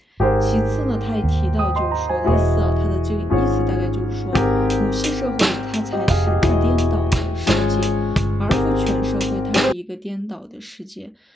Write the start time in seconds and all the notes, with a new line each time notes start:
0.20 G#1 G#2 G4 G#4 A#4 C5
1.24 D#2
1.59 G5 D#6
1.76 D#5 C6
1.91 A#5
2.09 C5 G#5
2.24 E1 E3 E4 F#4 G#4 C#5
2.33 D#5
3.30 G#1 G#2 C#4 F4 G#4 C#5
4.33 G#1 G#2 C4 G4 G#4 A#4, kick, closed hi-hat
4.70 closed hi-hat
5.04 closed hi-hat
5.39 snare, closed hi-hat
5.73 closed hi-hat
5.92 G4 D#5
6.08 F1 G#4 F5, kick, closed hi-hat
6.27 G4 D#5
6.42 E1 E3 E4 F#4 G#4 C#5, kick, closed hi-hat
6.51 D#5
6.78 closed hi-hat
7.11 kick, snare, closed hi-hat
7.46 G#1 G#3 C#4 F4 G#4 C5, snare, closed hi-hat
7.55 C#5
7.82 closed hi-hat
8.16 G1, kick, closed hi-hat
8.49 G#1 G#2 C4 G4 G#4 A#4, kick, closed hi-hat
8.86 closed hi-hat
9.20 closed hi-hat
9.54 C4 G4 G#4 B4, snare, closed hi-hat
9.63 C5